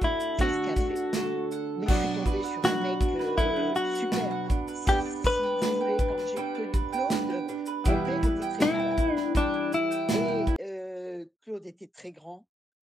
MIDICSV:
0, 0, Header, 1, 6, 480
1, 0, Start_track
1, 0, Key_signature, 2, "minor"
1, 0, Tempo, 747198
1, 1212, Time_signature, 4, 2, 24, 8
1, 6786, End_track
2, 0, Start_track
2, 0, Title_t, "Mandolin"
2, 0, Program_c, 0, 25
2, 0, Note_on_c, 0, 57, 84
2, 0, Note_on_c, 0, 69, 59
2, 14, Note_on_c, 0, 62, 61
2, 245, Note_off_c, 0, 69, 0
2, 252, Note_on_c, 0, 69, 59
2, 491, Note_off_c, 0, 62, 0
2, 493, Note_on_c, 0, 62, 56
2, 729, Note_off_c, 0, 69, 0
2, 737, Note_on_c, 0, 69, 60
2, 977, Note_on_c, 0, 78, 63
2, 1211, Note_off_c, 0, 57, 0
2, 1213, Note_on_c, 0, 59, 83
2, 1216, Note_off_c, 0, 78, 0
2, 1218, Note_on_c, 0, 78, 59
2, 1263, Note_off_c, 0, 69, 0
2, 1327, Note_off_c, 0, 62, 0
2, 1329, Note_on_c, 0, 62, 53
2, 1451, Note_on_c, 0, 71, 62
2, 1559, Note_off_c, 0, 78, 0
2, 1567, Note_on_c, 0, 78, 69
2, 1683, Note_off_c, 0, 71, 0
2, 1685, Note_on_c, 0, 71, 57
2, 1799, Note_off_c, 0, 78, 0
2, 1807, Note_on_c, 0, 78, 65
2, 1929, Note_off_c, 0, 62, 0
2, 1931, Note_on_c, 0, 62, 66
2, 2049, Note_off_c, 0, 71, 0
2, 2051, Note_on_c, 0, 71, 58
2, 2166, Note_off_c, 0, 59, 0
2, 2166, Note_off_c, 0, 78, 0
2, 2169, Note_on_c, 0, 59, 79
2, 2174, Note_on_c, 0, 78, 70
2, 2286, Note_off_c, 0, 62, 0
2, 2289, Note_on_c, 0, 62, 63
2, 2404, Note_off_c, 0, 71, 0
2, 2406, Note_on_c, 0, 71, 61
2, 2521, Note_off_c, 0, 78, 0
2, 2529, Note_on_c, 0, 78, 63
2, 2647, Note_off_c, 0, 71, 0
2, 2649, Note_on_c, 0, 71, 62
2, 2760, Note_off_c, 0, 78, 0
2, 2768, Note_on_c, 0, 78, 64
2, 2885, Note_off_c, 0, 62, 0
2, 2888, Note_on_c, 0, 62, 59
2, 3004, Note_off_c, 0, 71, 0
2, 3007, Note_on_c, 0, 71, 57
2, 3123, Note_off_c, 0, 59, 0
2, 3125, Note_on_c, 0, 55, 82
2, 3127, Note_off_c, 0, 78, 0
2, 3129, Note_on_c, 0, 79, 74
2, 3244, Note_off_c, 0, 62, 0
2, 3247, Note_on_c, 0, 62, 54
2, 3365, Note_off_c, 0, 71, 0
2, 3368, Note_on_c, 0, 71, 64
2, 3489, Note_off_c, 0, 79, 0
2, 3491, Note_on_c, 0, 79, 69
2, 3608, Note_off_c, 0, 71, 0
2, 3611, Note_on_c, 0, 71, 60
2, 3727, Note_off_c, 0, 79, 0
2, 3730, Note_on_c, 0, 79, 67
2, 3842, Note_off_c, 0, 62, 0
2, 3850, Note_on_c, 0, 62, 63
2, 3965, Note_off_c, 0, 71, 0
2, 3968, Note_on_c, 0, 71, 57
2, 4086, Note_off_c, 0, 55, 0
2, 4089, Note_off_c, 0, 79, 0
2, 4089, Note_on_c, 0, 55, 81
2, 4092, Note_on_c, 0, 79, 72
2, 4199, Note_off_c, 0, 62, 0
2, 4207, Note_on_c, 0, 62, 62
2, 4325, Note_off_c, 0, 71, 0
2, 4328, Note_on_c, 0, 71, 64
2, 4447, Note_off_c, 0, 79, 0
2, 4449, Note_on_c, 0, 79, 63
2, 4568, Note_off_c, 0, 71, 0
2, 4571, Note_on_c, 0, 71, 66
2, 4686, Note_off_c, 0, 79, 0
2, 4688, Note_on_c, 0, 79, 62
2, 4802, Note_off_c, 0, 62, 0
2, 4810, Note_on_c, 0, 62, 59
2, 4927, Note_off_c, 0, 71, 0
2, 4929, Note_on_c, 0, 71, 62
2, 5045, Note_off_c, 0, 55, 0
2, 5048, Note_on_c, 0, 55, 85
2, 5050, Note_off_c, 0, 79, 0
2, 5053, Note_on_c, 0, 79, 66
2, 5098, Note_off_c, 0, 62, 0
2, 5172, Note_on_c, 0, 64, 59
2, 5285, Note_off_c, 0, 71, 0
2, 5287, Note_on_c, 0, 71, 61
2, 5399, Note_off_c, 0, 79, 0
2, 5407, Note_on_c, 0, 79, 74
2, 5521, Note_off_c, 0, 71, 0
2, 5529, Note_on_c, 0, 71, 59
2, 5643, Note_off_c, 0, 79, 0
2, 5650, Note_on_c, 0, 79, 62
2, 5761, Note_off_c, 0, 64, 0
2, 5768, Note_on_c, 0, 64, 60
2, 5882, Note_off_c, 0, 71, 0
2, 5889, Note_on_c, 0, 71, 57
2, 6002, Note_off_c, 0, 55, 0
2, 6006, Note_off_c, 0, 79, 0
2, 6010, Note_on_c, 0, 55, 83
2, 6013, Note_on_c, 0, 79, 65
2, 6120, Note_off_c, 0, 64, 0
2, 6128, Note_on_c, 0, 64, 57
2, 6239, Note_off_c, 0, 71, 0
2, 6246, Note_on_c, 0, 71, 60
2, 6357, Note_off_c, 0, 79, 0
2, 6365, Note_on_c, 0, 79, 65
2, 6476, Note_off_c, 0, 71, 0
2, 6484, Note_on_c, 0, 71, 63
2, 6598, Note_off_c, 0, 79, 0
2, 6606, Note_on_c, 0, 79, 65
2, 6718, Note_off_c, 0, 64, 0
2, 6725, Note_on_c, 0, 64, 60
2, 6786, Note_off_c, 0, 55, 0
2, 6786, Note_off_c, 0, 64, 0
2, 6786, Note_off_c, 0, 71, 0
2, 6786, Note_off_c, 0, 79, 0
2, 6786, End_track
3, 0, Start_track
3, 0, Title_t, "Upright piano"
3, 0, Program_c, 1, 0
3, 0, Control_c, 1, 64, 127
3, 0, Note_on_c, 1, 57, 58
3, 0, Note_on_c, 1, 66, 57
3, 0, Note_on_c, 1, 74, 69
3, 1180, Note_off_c, 1, 57, 0
3, 1186, Note_off_c, 1, 66, 0
3, 1193, Note_off_c, 1, 74, 0
3, 1194, Note_on_c, 1, 59, 75
3, 1207, Note_on_c, 1, 66, 63
3, 1219, Control_c, 1, 64, 0
3, 1221, Note_on_c, 1, 74, 84
3, 1314, Control_c, 1, 64, 127
3, 3097, Note_off_c, 1, 59, 0
3, 3104, Note_off_c, 1, 66, 0
3, 3111, Note_off_c, 1, 74, 0
3, 3119, Note_on_c, 1, 59, 60
3, 3130, Note_on_c, 1, 67, 59
3, 3141, Control_c, 1, 64, 0
3, 3144, Note_on_c, 1, 74, 72
3, 3271, Control_c, 1, 64, 127
3, 5018, Note_off_c, 1, 59, 0
3, 5024, Note_off_c, 1, 67, 0
3, 5031, Note_off_c, 1, 74, 0
3, 5037, Note_on_c, 1, 59, 75
3, 5051, Note_on_c, 1, 67, 70
3, 5059, Control_c, 1, 64, 0
3, 5061, Note_on_c, 1, 76, 85
3, 5170, Control_c, 1, 64, 127
3, 6786, Note_off_c, 1, 59, 0
3, 6786, Note_off_c, 1, 67, 0
3, 6786, Note_off_c, 1, 76, 0
3, 6786, End_track
4, 0, Start_track
4, 0, Title_t, "Clean electric guitar"
4, 0, Program_c, 2, 27
4, 28, Note_on_c, 2, 64, 84
4, 243, Note_off_c, 2, 64, 0
4, 264, Note_on_c, 2, 66, 90
4, 953, Note_off_c, 2, 66, 0
4, 1702, Note_on_c, 2, 66, 104
4, 2151, Note_off_c, 2, 66, 0
4, 2169, Note_on_c, 2, 64, 96
4, 2393, Note_off_c, 2, 64, 0
4, 2415, Note_on_c, 2, 66, 92
4, 2868, Note_off_c, 2, 66, 0
4, 3140, Note_on_c, 2, 67, 93
4, 3204, Note_off_c, 2, 67, 0
4, 3383, Note_on_c, 2, 71, 106
4, 4311, Note_off_c, 2, 71, 0
4, 5539, Note_on_c, 2, 64, 104
4, 5873, Note_off_c, 2, 64, 0
4, 5873, Note_on_c, 2, 62, 104
4, 5988, Note_off_c, 2, 62, 0
4, 6020, Note_on_c, 2, 62, 98
4, 6257, Note_off_c, 2, 62, 0
4, 6259, Note_on_c, 2, 64, 91
4, 6708, Note_off_c, 2, 64, 0
4, 6786, End_track
5, 0, Start_track
5, 0, Title_t, "Nylon-string guitar"
5, 0, Program_c, 3, 24
5, 13, Note_on_c, 3, 66, 49
5, 20, Note_on_c, 3, 62, 43
5, 25, Note_on_c, 3, 57, 41
5, 243, Note_off_c, 3, 57, 0
5, 247, Note_off_c, 3, 62, 0
5, 247, Note_on_c, 3, 50, 81
5, 250, Note_off_c, 3, 66, 0
5, 251, Note_on_c, 3, 57, 74
5, 255, Note_on_c, 3, 62, 76
5, 257, Note_on_c, 3, 66, 82
5, 482, Note_off_c, 3, 66, 0
5, 489, Note_off_c, 3, 50, 0
5, 490, Note_on_c, 3, 66, 53
5, 491, Note_off_c, 3, 57, 0
5, 492, Note_off_c, 3, 62, 0
5, 500, Note_on_c, 3, 62, 54
5, 506, Note_on_c, 3, 57, 50
5, 729, Note_off_c, 3, 57, 0
5, 731, Note_off_c, 3, 66, 0
5, 732, Note_on_c, 3, 50, 57
5, 733, Note_off_c, 3, 62, 0
5, 737, Note_on_c, 3, 57, 68
5, 741, Note_on_c, 3, 62, 64
5, 746, Note_on_c, 3, 66, 64
5, 1209, Note_off_c, 3, 50, 0
5, 1211, Note_off_c, 3, 57, 0
5, 1211, Note_on_c, 3, 47, 89
5, 1211, Note_on_c, 3, 54, 96
5, 1214, Note_on_c, 3, 59, 96
5, 1215, Note_off_c, 3, 62, 0
5, 1217, Note_off_c, 3, 66, 0
5, 1217, Note_on_c, 3, 62, 94
5, 1219, Note_on_c, 3, 66, 99
5, 1443, Note_off_c, 3, 66, 0
5, 1450, Note_off_c, 3, 62, 0
5, 1451, Note_off_c, 3, 47, 0
5, 1451, Note_on_c, 3, 66, 54
5, 1452, Note_off_c, 3, 54, 0
5, 1453, Note_off_c, 3, 59, 0
5, 1458, Note_on_c, 3, 62, 52
5, 1463, Note_on_c, 3, 59, 49
5, 1685, Note_off_c, 3, 59, 0
5, 1687, Note_off_c, 3, 62, 0
5, 1687, Note_on_c, 3, 47, 83
5, 1689, Note_off_c, 3, 66, 0
5, 1691, Note_on_c, 3, 54, 89
5, 1693, Note_on_c, 3, 59, 79
5, 1695, Note_on_c, 3, 62, 86
5, 1697, Note_on_c, 3, 66, 86
5, 1921, Note_off_c, 3, 66, 0
5, 1929, Note_off_c, 3, 47, 0
5, 1929, Note_on_c, 3, 66, 52
5, 1930, Note_off_c, 3, 62, 0
5, 1931, Note_off_c, 3, 54, 0
5, 1932, Note_off_c, 3, 59, 0
5, 1937, Note_on_c, 3, 62, 48
5, 1942, Note_on_c, 3, 59, 44
5, 2166, Note_off_c, 3, 59, 0
5, 2169, Note_on_c, 3, 54, 63
5, 2170, Note_off_c, 3, 66, 0
5, 2171, Note_off_c, 3, 62, 0
5, 2174, Note_on_c, 3, 59, 61
5, 2179, Note_on_c, 3, 62, 67
5, 2183, Note_on_c, 3, 66, 61
5, 2640, Note_off_c, 3, 54, 0
5, 2646, Note_on_c, 3, 47, 78
5, 2647, Note_off_c, 3, 59, 0
5, 2647, Note_on_c, 3, 54, 84
5, 2648, Note_off_c, 3, 66, 0
5, 2650, Note_on_c, 3, 59, 77
5, 2652, Note_off_c, 3, 62, 0
5, 2654, Note_on_c, 3, 62, 84
5, 2656, Note_on_c, 3, 66, 96
5, 2878, Note_off_c, 3, 66, 0
5, 2884, Note_off_c, 3, 62, 0
5, 2886, Note_on_c, 3, 66, 60
5, 2889, Note_off_c, 3, 47, 0
5, 2889, Note_off_c, 3, 54, 0
5, 2891, Note_off_c, 3, 59, 0
5, 2891, Note_on_c, 3, 62, 47
5, 2898, Note_on_c, 3, 59, 48
5, 3123, Note_off_c, 3, 59, 0
5, 3128, Note_off_c, 3, 62, 0
5, 3128, Note_off_c, 3, 66, 0
5, 3131, Note_on_c, 3, 59, 77
5, 3135, Note_on_c, 3, 62, 87
5, 3137, Note_on_c, 3, 67, 89
5, 3140, Note_on_c, 3, 71, 89
5, 3358, Note_off_c, 3, 71, 0
5, 3365, Note_on_c, 3, 71, 54
5, 3367, Note_off_c, 3, 67, 0
5, 3371, Note_off_c, 3, 59, 0
5, 3373, Note_off_c, 3, 62, 0
5, 3382, Note_on_c, 3, 62, 40
5, 3604, Note_off_c, 3, 62, 0
5, 3608, Note_off_c, 3, 71, 0
5, 3608, Note_on_c, 3, 59, 81
5, 3612, Note_on_c, 3, 62, 82
5, 3616, Note_on_c, 3, 67, 78
5, 3618, Note_on_c, 3, 71, 92
5, 3843, Note_off_c, 3, 71, 0
5, 3848, Note_off_c, 3, 67, 0
5, 3849, Note_off_c, 3, 59, 0
5, 3850, Note_on_c, 3, 71, 57
5, 3852, Note_off_c, 3, 62, 0
5, 3856, Note_on_c, 3, 67, 55
5, 3862, Note_on_c, 3, 62, 48
5, 4085, Note_off_c, 3, 62, 0
5, 4089, Note_on_c, 3, 59, 63
5, 4091, Note_off_c, 3, 67, 0
5, 4091, Note_off_c, 3, 71, 0
5, 4093, Note_on_c, 3, 62, 72
5, 4098, Note_on_c, 3, 67, 65
5, 4101, Note_on_c, 3, 71, 78
5, 4562, Note_off_c, 3, 62, 0
5, 4564, Note_off_c, 3, 59, 0
5, 4566, Note_on_c, 3, 59, 84
5, 4570, Note_off_c, 3, 67, 0
5, 4570, Note_on_c, 3, 62, 91
5, 4573, Note_on_c, 3, 67, 97
5, 4574, Note_off_c, 3, 71, 0
5, 4577, Note_on_c, 3, 71, 99
5, 4800, Note_off_c, 3, 71, 0
5, 4807, Note_off_c, 3, 67, 0
5, 4808, Note_off_c, 3, 59, 0
5, 4808, Note_on_c, 3, 71, 59
5, 4810, Note_off_c, 3, 62, 0
5, 4815, Note_on_c, 3, 67, 56
5, 4819, Note_on_c, 3, 62, 52
5, 5047, Note_on_c, 3, 40, 95
5, 5048, Note_on_c, 3, 47, 90
5, 5049, Note_off_c, 3, 71, 0
5, 5051, Note_off_c, 3, 62, 0
5, 5051, Note_off_c, 3, 67, 0
5, 5051, Note_on_c, 3, 52, 98
5, 5053, Note_on_c, 3, 55, 89
5, 5054, Note_on_c, 3, 59, 97
5, 5055, Note_on_c, 3, 64, 96
5, 5280, Note_off_c, 3, 64, 0
5, 5286, Note_off_c, 3, 59, 0
5, 5287, Note_on_c, 3, 64, 66
5, 5289, Note_off_c, 3, 40, 0
5, 5289, Note_off_c, 3, 47, 0
5, 5290, Note_off_c, 3, 55, 0
5, 5291, Note_off_c, 3, 52, 0
5, 5293, Note_on_c, 3, 59, 61
5, 5298, Note_on_c, 3, 55, 57
5, 5304, Note_on_c, 3, 52, 53
5, 5529, Note_off_c, 3, 52, 0
5, 5529, Note_off_c, 3, 64, 0
5, 5530, Note_off_c, 3, 55, 0
5, 5531, Note_on_c, 3, 40, 81
5, 5532, Note_off_c, 3, 59, 0
5, 5533, Note_on_c, 3, 47, 82
5, 5537, Note_on_c, 3, 52, 85
5, 5538, Note_on_c, 3, 55, 81
5, 5540, Note_on_c, 3, 59, 88
5, 5541, Note_on_c, 3, 64, 92
5, 5767, Note_off_c, 3, 64, 0
5, 5770, Note_off_c, 3, 40, 0
5, 5772, Note_off_c, 3, 47, 0
5, 5772, Note_off_c, 3, 59, 0
5, 5773, Note_off_c, 3, 52, 0
5, 5774, Note_off_c, 3, 55, 0
5, 5775, Note_on_c, 3, 64, 58
5, 5780, Note_on_c, 3, 59, 57
5, 5783, Note_on_c, 3, 55, 43
5, 5788, Note_on_c, 3, 52, 41
5, 6006, Note_off_c, 3, 52, 0
5, 6012, Note_off_c, 3, 64, 0
5, 6013, Note_off_c, 3, 55, 0
5, 6013, Note_on_c, 3, 52, 57
5, 6015, Note_off_c, 3, 59, 0
5, 6020, Note_on_c, 3, 55, 62
5, 6023, Note_on_c, 3, 59, 60
5, 6029, Note_on_c, 3, 64, 70
5, 6484, Note_off_c, 3, 52, 0
5, 6486, Note_off_c, 3, 55, 0
5, 6487, Note_off_c, 3, 59, 0
5, 6487, Note_on_c, 3, 40, 90
5, 6488, Note_off_c, 3, 64, 0
5, 6490, Note_on_c, 3, 47, 86
5, 6492, Note_on_c, 3, 52, 86
5, 6493, Note_on_c, 3, 55, 92
5, 6495, Note_on_c, 3, 59, 81
5, 6495, Note_on_c, 3, 64, 88
5, 6720, Note_off_c, 3, 64, 0
5, 6725, Note_off_c, 3, 59, 0
5, 6728, Note_off_c, 3, 40, 0
5, 6728, Note_on_c, 3, 64, 54
5, 6730, Note_off_c, 3, 47, 0
5, 6730, Note_off_c, 3, 52, 0
5, 6731, Note_off_c, 3, 55, 0
5, 6732, Note_on_c, 3, 59, 54
5, 6738, Note_on_c, 3, 55, 52
5, 6742, Note_on_c, 3, 52, 45
5, 6786, Note_off_c, 3, 52, 0
5, 6786, Note_off_c, 3, 55, 0
5, 6786, Note_off_c, 3, 59, 0
5, 6786, Note_off_c, 3, 64, 0
5, 6786, End_track
6, 0, Start_track
6, 0, Title_t, "Drums"
6, 9, Note_on_c, 9, 82, 51
6, 10, Note_on_c, 9, 36, 86
6, 74, Note_off_c, 9, 36, 0
6, 74, Note_off_c, 9, 82, 0
6, 129, Note_on_c, 9, 82, 45
6, 193, Note_off_c, 9, 82, 0
6, 248, Note_on_c, 9, 36, 92
6, 250, Note_on_c, 9, 82, 62
6, 313, Note_off_c, 9, 36, 0
6, 314, Note_off_c, 9, 82, 0
6, 491, Note_on_c, 9, 36, 91
6, 491, Note_on_c, 9, 82, 54
6, 555, Note_off_c, 9, 36, 0
6, 555, Note_off_c, 9, 82, 0
6, 616, Note_on_c, 9, 82, 52
6, 680, Note_off_c, 9, 82, 0
6, 726, Note_on_c, 9, 38, 98
6, 728, Note_on_c, 9, 82, 63
6, 790, Note_off_c, 9, 38, 0
6, 792, Note_off_c, 9, 82, 0
6, 972, Note_on_c, 9, 82, 46
6, 1036, Note_off_c, 9, 82, 0
6, 1209, Note_on_c, 9, 49, 94
6, 1211, Note_on_c, 9, 36, 107
6, 1273, Note_off_c, 9, 49, 0
6, 1275, Note_off_c, 9, 36, 0
6, 1450, Note_on_c, 9, 36, 84
6, 1453, Note_on_c, 9, 82, 51
6, 1514, Note_off_c, 9, 36, 0
6, 1517, Note_off_c, 9, 82, 0
6, 1575, Note_on_c, 9, 82, 45
6, 1639, Note_off_c, 9, 82, 0
6, 1695, Note_on_c, 9, 38, 105
6, 1695, Note_on_c, 9, 82, 68
6, 1759, Note_off_c, 9, 38, 0
6, 1759, Note_off_c, 9, 82, 0
6, 1931, Note_on_c, 9, 36, 95
6, 1934, Note_on_c, 9, 82, 52
6, 1996, Note_off_c, 9, 36, 0
6, 1998, Note_off_c, 9, 82, 0
6, 2055, Note_on_c, 9, 38, 34
6, 2119, Note_off_c, 9, 38, 0
6, 2170, Note_on_c, 9, 36, 95
6, 2173, Note_on_c, 9, 82, 66
6, 2234, Note_off_c, 9, 36, 0
6, 2237, Note_off_c, 9, 82, 0
6, 2413, Note_on_c, 9, 82, 55
6, 2477, Note_off_c, 9, 82, 0
6, 2537, Note_on_c, 9, 82, 52
6, 2602, Note_off_c, 9, 82, 0
6, 2646, Note_on_c, 9, 38, 115
6, 2648, Note_on_c, 9, 82, 70
6, 2710, Note_off_c, 9, 38, 0
6, 2712, Note_off_c, 9, 82, 0
6, 2890, Note_on_c, 9, 36, 95
6, 2892, Note_on_c, 9, 82, 43
6, 2954, Note_off_c, 9, 36, 0
6, 2956, Note_off_c, 9, 82, 0
6, 3004, Note_on_c, 9, 82, 57
6, 3069, Note_off_c, 9, 82, 0
6, 3130, Note_on_c, 9, 36, 118
6, 3130, Note_on_c, 9, 82, 78
6, 3194, Note_off_c, 9, 36, 0
6, 3194, Note_off_c, 9, 82, 0
6, 3369, Note_on_c, 9, 36, 95
6, 3372, Note_on_c, 9, 82, 53
6, 3433, Note_off_c, 9, 36, 0
6, 3436, Note_off_c, 9, 82, 0
6, 3609, Note_on_c, 9, 38, 103
6, 3609, Note_on_c, 9, 82, 68
6, 3673, Note_off_c, 9, 38, 0
6, 3673, Note_off_c, 9, 82, 0
6, 3847, Note_on_c, 9, 82, 53
6, 3848, Note_on_c, 9, 36, 92
6, 3911, Note_off_c, 9, 82, 0
6, 3912, Note_off_c, 9, 36, 0
6, 3969, Note_on_c, 9, 38, 32
6, 4034, Note_off_c, 9, 38, 0
6, 4088, Note_on_c, 9, 82, 69
6, 4153, Note_off_c, 9, 82, 0
6, 4328, Note_on_c, 9, 36, 93
6, 4329, Note_on_c, 9, 82, 52
6, 4393, Note_off_c, 9, 36, 0
6, 4393, Note_off_c, 9, 82, 0
6, 4453, Note_on_c, 9, 82, 59
6, 4517, Note_off_c, 9, 82, 0
6, 4562, Note_on_c, 9, 38, 113
6, 4564, Note_on_c, 9, 82, 68
6, 4626, Note_off_c, 9, 38, 0
6, 4628, Note_off_c, 9, 82, 0
6, 4807, Note_on_c, 9, 82, 45
6, 4871, Note_off_c, 9, 82, 0
6, 4920, Note_on_c, 9, 82, 59
6, 4985, Note_off_c, 9, 82, 0
6, 5044, Note_on_c, 9, 82, 75
6, 5047, Note_on_c, 9, 36, 106
6, 5108, Note_off_c, 9, 82, 0
6, 5111, Note_off_c, 9, 36, 0
6, 5287, Note_on_c, 9, 36, 98
6, 5287, Note_on_c, 9, 82, 50
6, 5351, Note_off_c, 9, 36, 0
6, 5351, Note_off_c, 9, 82, 0
6, 5409, Note_on_c, 9, 82, 48
6, 5473, Note_off_c, 9, 82, 0
6, 5526, Note_on_c, 9, 38, 101
6, 5526, Note_on_c, 9, 82, 73
6, 5591, Note_off_c, 9, 38, 0
6, 5591, Note_off_c, 9, 82, 0
6, 5766, Note_on_c, 9, 82, 56
6, 5767, Note_on_c, 9, 36, 89
6, 5831, Note_off_c, 9, 36, 0
6, 5831, Note_off_c, 9, 82, 0
6, 5890, Note_on_c, 9, 38, 32
6, 5954, Note_off_c, 9, 38, 0
6, 6006, Note_on_c, 9, 36, 99
6, 6009, Note_on_c, 9, 82, 63
6, 6070, Note_off_c, 9, 36, 0
6, 6073, Note_off_c, 9, 82, 0
6, 6248, Note_on_c, 9, 82, 55
6, 6312, Note_off_c, 9, 82, 0
6, 6370, Note_on_c, 9, 82, 57
6, 6434, Note_off_c, 9, 82, 0
6, 6480, Note_on_c, 9, 38, 119
6, 6482, Note_on_c, 9, 82, 69
6, 6544, Note_off_c, 9, 38, 0
6, 6546, Note_off_c, 9, 82, 0
6, 6726, Note_on_c, 9, 82, 43
6, 6727, Note_on_c, 9, 36, 83
6, 6786, Note_off_c, 9, 36, 0
6, 6786, Note_off_c, 9, 82, 0
6, 6786, End_track
0, 0, End_of_file